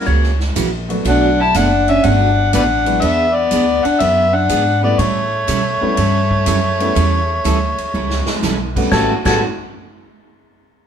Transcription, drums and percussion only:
0.23 snare
0.40 snare
0.56 hi-hat pedal, ride
0.90 ride
1.05 ride
1.54 hi-hat pedal, ride
1.88 ride
2.04 ride
2.53 hi-hat pedal, ride
2.86 ride
3.02 ride
3.51 hi-hat pedal, ride
3.85 ride
4.00 ride
4.49 hi-hat pedal, ride
4.99 ride
5.48 hi-hat pedal, ride
5.97 ride
6.31 kick
6.46 hi-hat pedal, ride
6.80 ride
6.96 ride
7.45 hi-hat pedal, ride
7.78 ride
8.10 snare
8.26 snare
8.43 snare, hi-hat pedal
8.76 kick, crash
8.92 kick, snare
9.26 kick, snare, crash

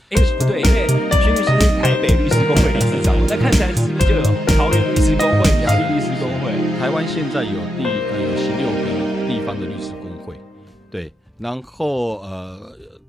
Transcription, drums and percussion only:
0.17 kick, closed hi-hat
0.41 closed hi-hat
0.65 kick, snare, closed hi-hat
0.89 closed hi-hat
1.12 kick, closed hi-hat
1.36 closed hi-hat
1.61 kick, snare, closed hi-hat
1.85 closed hi-hat
2.09 kick, closed hi-hat
2.32 closed hi-hat
2.57 kick, snare, closed hi-hat
2.81 closed hi-hat
3.04 kick, closed hi-hat
3.28 closed hi-hat
3.52 kick, snare, closed hi-hat
3.77 closed hi-hat
4.01 kick, closed hi-hat
4.25 closed hi-hat
4.49 kick, snare, closed hi-hat
4.73 closed hi-hat
4.96 kick, closed hi-hat
5.20 closed hi-hat
5.44 kick, snare, closed hi-hat
5.69 closed hi-hat

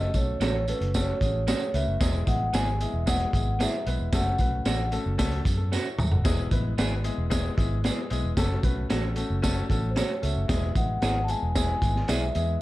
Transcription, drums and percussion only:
0.14 kick, closed hi-hat, tambourine
0.41 snare, closed hi-hat, tambourine
0.68 closed hi-hat, tambourine
0.82 closed hi-hat
0.94 kick, snare, closed hi-hat, tambourine
1.21 kick, closed hi-hat, tambourine
1.48 snare, closed hi-hat, tambourine
1.74 closed hi-hat, tambourine
2.01 kick, snare, closed hi-hat, tambourine
2.27 kick, closed hi-hat, tambourine
2.54 snare, closed hi-hat, tambourine
2.81 closed hi-hat, tambourine
3.07 kick, snare, closed hi-hat, tambourine
3.20 closed hi-hat
3.33 kick, closed hi-hat, tambourine
3.60 snare, closed hi-hat, tambourine
3.87 closed hi-hat, tambourine
4.13 kick, snare, closed hi-hat, tambourine
4.38 kick, closed hi-hat, tambourine
4.65 snare, closed hi-hat, tambourine
4.92 closed hi-hat, tambourine
5.19 kick, snare, closed hi-hat, tambourine
5.32 closed hi-hat
5.45 kick, closed hi-hat, tambourine
5.72 snare, tambourine
5.99 mid tom, tambourine
6.12 floor tom
6.25 kick, snare, closed hi-hat, tambourine
6.51 kick, closed hi-hat, tambourine
6.78 snare, closed hi-hat, tambourine
7.04 closed hi-hat, tambourine
7.31 kick, snare, closed hi-hat, tambourine
7.58 kick, closed hi-hat, tambourine
7.84 snare, closed hi-hat, tambourine
8.10 closed hi-hat, tambourine
8.37 kick, snare, closed hi-hat, tambourine
8.63 kick, closed hi-hat, tambourine
8.90 snare, closed hi-hat, tambourine
9.16 closed hi-hat, tambourine
9.44 kick, snare, closed hi-hat, tambourine
9.70 kick, closed hi-hat, tambourine
9.96 snare, closed hi-hat, tambourine
10.23 closed hi-hat, tambourine
10.49 kick, snare, closed hi-hat, tambourine
10.75 kick, closed hi-hat, tambourine
11.02 snare, closed hi-hat, tambourine
11.28 closed hi-hat, tambourine
11.55 kick, snare, closed hi-hat, tambourine
11.82 kick, closed hi-hat, tambourine
11.96 snare
12.08 snare, closed hi-hat, tambourine
12.35 closed hi-hat, tambourine

